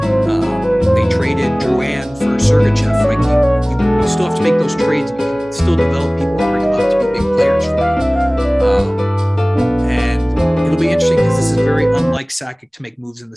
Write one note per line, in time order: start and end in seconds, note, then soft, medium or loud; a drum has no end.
0.01 0.78 G#1 medium
0.01 0.79 G#2 medium
0.01 0.28 F#3 medium
0.01 0.28 C4 medium
0.01 0.28 E4 medium
0.01 shaker medium
0.07 0.24 C5 medium
0.22 0.43 E4 medium
0.22 shaker soft
0.41 0.98 F#3 medium
0.41 0.98 C4 medium
0.41 0.99 E4 medium
0.41 shaker medium
0.47 0.63 G#4 medium
0.62 0.82 B4 medium
0.62 shaker soft
0.80 1.61 E2 medium
0.80 1.59 G#2 medium
0.80 shaker medium
0.86 1.03 C5 medium
1.02 1.38 F#3 medium
1.02 1.38 C4 medium
1.02 1.39 E4 medium
1.02 1.22 B4 medium
1.02 shaker soft
1.22 shaker medium
1.26 1.43 A4 medium
1.41 1.98 G#3 medium
1.41 1.98 B3 medium
1.41 1.98 E4 medium
1.41 1.62 G#4 medium
1.41 shaker soft
1.58 2.37 C#2 medium
1.58 2.38 C#3 medium
1.58 3.16 C#4 soft
1.58 3.17 G#4 soft
1.58 shaker medium
1.62 1.76 F#4 medium
1.62 3.18 B4 soft
1.62 3.19 E5 medium
1.82 shaker soft
2.02 shaker medium
2.20 2.57 G#3 medium
2.20 2.57 B3 medium
2.20 2.58 E4 medium
2.20 shaker soft
2.40 3.20 G#1 loud
2.40 3.18 G#2 medium
2.40 shaker medium
2.44 2.80 B4 medium
2.59 2.97 G#3 medium
2.59 2.97 B3 medium
2.59 2.97 E4 medium
2.59 shaker soft
2.81 3.02 E5 loud
2.81 shaker medium
3.00 3.77 A3 medium
3.00 3.77 D4 medium
3.00 3.77 F#4 medium
3.00 shaker soft
3.04 3.22 C#5 medium
3.18 3.96 B1 medium
3.18 3.98 B2 medium
3.18 3.97 D4 soft
3.18 3.98 A4 soft
3.22 4.00 B4 soft
3.22 3.43 D5 medium
3.22 4.01 F#5 medium
3.22 shaker medium
3.42 3.61 C#5 loud
3.42 shaker soft
3.62 3.83 A#4 medium
3.62 shaker medium
3.79 4.36 G#3 medium
3.79 4.37 D4 medium
3.79 4.37 F#4 medium
3.79 shaker soft
3.85 4.02 A4 loud
3.97 4.81 E2 medium
3.97 4.77 E3 medium
3.97 4.77 E4 soft
3.97 4.78 G#4 soft
4.02 4.79 D5 soft
4.02 4.80 F#5 medium
4.02 shaker medium
4.06 4.23 G#4 medium
4.21 4.42 A4 medium
4.21 shaker soft
4.39 4.76 G#3 medium
4.39 4.77 D4 medium
4.39 4.77 F#4 medium
4.39 shaker medium
4.45 4.62 B4 loud
4.62 4.99 A4 medium
4.62 shaker soft
4.76 5.57 A3 medium
4.76 6.15 C#4 soft
4.76 5.05 C#4 medium
4.76 5.06 G#4 medium
4.76 5.06 B4 medium
4.80 5.56 A1 medium
4.80 6.17 B4 soft
4.80 6.18 G#5 medium
4.80 shaker medium
5.01 shaker soft
5.18 5.76 C#4 medium
5.18 5.76 G#4 medium
5.18 5.76 B4 medium
5.18 shaker medium
5.40 shaker soft
5.58 6.39 E2 medium
5.58 6.37 E3 medium
5.58 shaker medium
5.78 6.37 C#4 medium
5.78 6.37 G#4 medium
5.78 6.37 B4 medium
5.78 shaker soft
6.00 shaker medium
6.18 6.39 C#4 soft
6.18 6.39 A4 soft
6.18 6.38 B4 soft
6.18 6.40 G#5 medium
6.18 shaker soft
6.36 7.15 G1 medium
6.36 7.16 G3 medium
6.36 7.94 D#4 medium
6.36 6.64 D#4 medium
6.36 6.64 F4 medium
6.36 7.95 G4 medium
6.36 6.65 B4 medium
6.40 7.96 B4 medium
6.40 7.97 F5 medium
6.40 shaker medium
6.60 6.80 D#5 medium
6.60 shaker soft
6.77 7.18 D#4 medium
6.77 7.18 F4 medium
6.77 7.18 B4 medium
6.77 shaker medium
6.83 7.01 C#5 medium
7.00 7.20 A#4 medium
7.00 shaker soft
7.17 7.94 D#2 loud
7.17 7.96 G3 medium
7.17 shaker medium
7.24 7.40 B4 medium
7.38 7.75 D#4 medium
7.38 7.75 F4 medium
7.38 7.75 B4 medium
7.38 7.59 C#5 loud
7.38 shaker soft
7.60 7.81 D#5 medium
7.60 shaker medium
7.77 8.35 E4 medium
7.77 8.35 B4 medium
7.77 8.35 D5 medium
7.77 shaker soft
7.81 7.99 F5 loud
7.95 8.75 C2 medium
7.95 8.75 C4 medium
7.95 9.53 D4 soft
7.95 9.54 B4 soft
8.00 9.56 E5 soft
8.00 8.13 E5 medium
8.00 shaker medium
8.16 8.27 F5 loud
8.20 shaker soft
8.31 8.41 E5 medium
8.37 8.94 E4 soft
8.37 8.94 B4 soft
8.37 8.95 D5 medium
8.37 shaker medium
8.45 8.61 D5 medium
8.60 8.79 B4 medium
8.60 shaker soft
8.77 9.54 G2 medium
8.77 9.55 G3 medium
8.77 shaker medium
8.84 9.57 A4 medium
8.98 9.35 E4 medium
8.98 9.35 B4 medium
8.98 9.35 D5 medium
8.98 shaker soft
9.18 shaker medium
9.37 9.94 F4 medium
9.37 9.94 A4 medium
9.37 9.95 D5 medium
9.37 shaker soft
9.55 10.34 B1 loud
9.55 10.35 B3 medium
9.55 10.32 D4 medium
9.55 10.36 A4 medium
9.55 shaker medium
9.59 10.37 B4 medium
9.59 10.37 F5 medium
9.79 shaker soft
9.96 10.35 F4 medium
9.96 10.36 A4 medium
9.96 10.36 D5 medium
9.96 shaker medium
10.19 shaker soft
10.34 11.15 E3 medium
10.34 11.14 D4 medium
10.34 10.54 D4 medium
10.34 11.15 G#4 medium
10.34 10.54 G#4 medium
10.34 10.54 C5 medium
10.38 11.14 E2 medium
10.38 11.16 C5 soft
10.38 11.17 E5 medium
10.38 shaker medium
10.56 11.14 D4 medium
10.56 11.14 G#4 medium
10.56 11.14 C5 medium
10.56 shaker soft
10.78 shaker medium
10.83 10.99 D5 medium
10.98 11.19 B4 medium
10.98 shaker soft
11.14 11.93 A1 medium
11.14 11.95 A3 soft
11.14 12.17 C4 medium
11.14 11.54 C4 medium
11.14 11.54 G4 medium
11.14 12.17 A4 soft
11.14 12.17 B4 soft
11.14 11.54 B4 medium
11.18 12.17 G5 medium
11.18 shaker medium
11.23 11.40 C5 medium
11.37 11.59 E4 medium
11.37 shaker soft
11.56 12.13 C4 medium
11.56 12.14 G4 soft
11.56 12.14 B4 medium
11.56 shaker medium
11.62 11.79 G4 medium
11.78 11.99 B4 medium
11.78 shaker soft
11.95 12.17 E2 medium
11.95 12.17 E3 medium
11.95 shaker medium
12.03 12.13 C5 medium